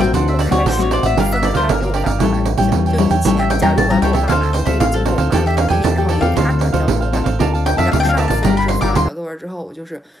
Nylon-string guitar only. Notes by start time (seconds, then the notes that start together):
Already playing: G2
0.00 A3 C4 F#4
0.14 D3
0.50 A3 C4 F#4
0.66 A2
0.79 A3 C4 F#4
1.16 G3 D4 F4 A#4
1.42 D4 F4 A#4
1.69 D3
1.82 D4 F4 A#4
2.20 A2 G3 C#4 E4
2.59 G3 C#4 E4
2.74 E3
2.98 G3 C#4 E4
3.25 A2 G3 C#4 E4
3.62 G3 C#4 E4
3.76 E3
3.90 G3 C#4 E4
4.14 C4 F4 A4
4.28 D3
4.66 C4 F4 A4
4.79 A2
5.06 C4 F4 A4
5.32 E3 D4 G4 A4
5.70 D4 G4 A4
5.85 E3
5.97 D4 G4 A4
6.21 C4 F4 A4
6.35 D3
6.73 C4 F4 A4
6.87 A2
7.12 C4 F4 A4
7.39 D3 C4 F4 A4
7.77 C4 F4 A4
7.91 D3
8.04 C4 F4 A4
8.29 D4 F4 A#4
8.44 G3
8.82 D4 F4 A#4
8.96 D3